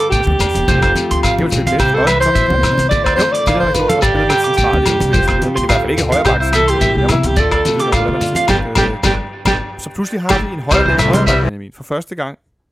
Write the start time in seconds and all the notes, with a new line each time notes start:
Already playing: G2 D3 G4
0.10 D2 B3 G4 G5, kick, closed hi-hat, shekere
0.26 D2, high conga
0.40 E2 D4, closed hi-hat, low conga, low agogo, shekere
0.55 E1, closed hi-hat, high conga
0.68 F1 F2 F3 A3 C4 F4 C5, kick, closed hi-hat, low conga, shekere
0.82 C5, kick, cross-stick, low agogo
0.95 F3, closed hi-hat, high conga, shekere
1.11 D2 C6, closed hi-hat
1.23 A1 F5, muted steel-string acoustic guitar stroke, kick, cross-stick, closed hi-hat, low agogo, shekere
1.39 A3, high conga
1.52 B1 C4, closed hi-hat, low conga, shekere
1.67 F5, closed hi-hat, high conga
1.79 C2 C3 E4 G4 C5, kick, cross-stick, closed hi-hat, low agogo, shekere
1.94 A4 C5
2.07 E3 B4 E5, cross-stick, closed hi-hat, low agogo, shekere
2.21 C5 C6, closed hi-hat
2.35 A1 B2 E5, kick, closed hi-hat, shekere
2.50 C2, high conga
2.63 C3, cross-stick, closed hi-hat, low conga, low agogo, shekere
2.78 C2, closed hi-hat, high conga
2.89 D2 D3 F4 D5, kick, closed hi-hat, low conga, shekere
3.04 C5 D5, kick, cross-stick, low agogo
3.16 C5, high conga, shekere
3.20 A3, closed hi-hat
3.32 D5 D6, closed hi-hat
3.47 D3 D4 F5, kick, cross-stick, closed hi-hat, low agogo, shekere
3.60 A1 C5
3.74 F4 B4, closed hi-hat, low conga, shekere
3.89 A4 F5, closed hi-hat, high conga
4.02 G1 G2 D4 G4 D5, kick, cross-stick, closed hi-hat, low agogo, shekere
4.17 D5
4.29 D3 G5, cross-stick, closed hi-hat, low agogo, shekere
4.44 D6, closed hi-hat
4.57 D2 G5, muted steel-string acoustic guitar stroke, kick, closed hi-hat, shekere
4.73 D2, high conga
4.85 E2 G2, closed hi-hat, low conga, low agogo, shekere
5.00 C2, closed hi-hat, high conga
5.13 F1 F2 F4 C5, kick, closed hi-hat, low conga, shekere
5.28 C5, kick, cross-stick, low agogo
5.42 closed hi-hat, high conga
5.56 D2 C6, closed hi-hat
5.69 A3 F5, kick, cross-stick, closed hi-hat, low agogo, shekere
5.98 C4, closed hi-hat, low conga, shekere
6.12 F5, closed hi-hat, high conga
6.25 C2 C3 G4 C5, kick, cross-stick, closed hi-hat, low agogo, shekere
6.40 E4 C5
6.53 E3 A4 E5, cross-stick, closed hi-hat, low agogo, shekere
6.68 G4 C6, closed hi-hat
6.81 A1 B2 E5, kick, closed hi-hat, shekere
6.95 C2 G4
7.09 C3 E4, cross-stick, closed hi-hat, low conga, low agogo, shekere
7.23 C2 G4, closed hi-hat, high conga
7.36 D2 D3 F4 A4 D5, kick, closed hi-hat, low conga, shekere
7.51 A4 D5, kick, cross-stick, low agogo
7.65 A3, closed hi-hat, high conga, shekere
7.79 G4 D6, closed hi-hat
7.92 D3 D4 F4 F5, kick, cross-stick, closed hi-hat, low agogo, shekere
8.08 D3
8.21 D4, closed hi-hat, low conga, shekere
8.35 F5, closed hi-hat, high conga
8.48 G1 B2 D3 G3 G4 B4 D5 G5, kick, snare, low conga, low agogo, shekere
8.75 G1 B2 D3 G3 G4 B4 D5 G5, kick, snare, low conga, low agogo, shekere
9.03 G1 B2 D3 G3 G4 B4 D5 G5, kick, snare, low conga, low agogo, shekere
9.45 G1 B2 D3 G3 G4 B4 D5 G5, kick, snare, low conga, low agogo, shekere
10.29 G1 A2 D3 G3 G4 A4 D5 G5, kick, snare, low conga, low agogo, shekere
10.71 C2 C3 E3 G3 C5, kick, cross-stick, closed hi-hat, low agogo, shekere
10.86 C2 C3 E3 C5
10.98 C2 F3 G3 A3 E5, cross-stick, closed hi-hat, low conga, low agogo, shekere
11.13 E3 G3 C6, closed hi-hat, high conga
11.27 E3 G3 E4 E5, kick, closed hi-hat, shekere
11.42 C3 E3